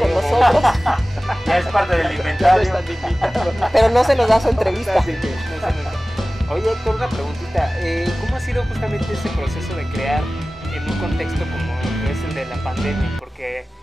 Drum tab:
CC |x-x-x-x-x-x-x-x-|x-x-x-x-x-x-x-x-|x-x-x-x-x-x-x-x-|x-x-x-x-x-x-x-x-|
RD |----------------|----------------|----------------|----------------|
SD |----o-------o---|----o-------o---|---oo-------o---|---oo-------o---|
T2 |----------------|----------------|----------------|----------------|
BD |o-----o-o-------|o-----o---o-----|o-----o---o-----|o-----o---o-----|

CC |x-x-x-x---------|----------------|----------------|
RD |----------------|x-x-x-x-x-x-x-x-|x-x-x-x-x-x-x-x-|
SD |---oo-------ooo-|----o-------o---|----o-------o---|
T2 |----------oo----|----------------|----------------|
BD |o-----o-oo-----o|o-----o-------o-|o-----o-------o-|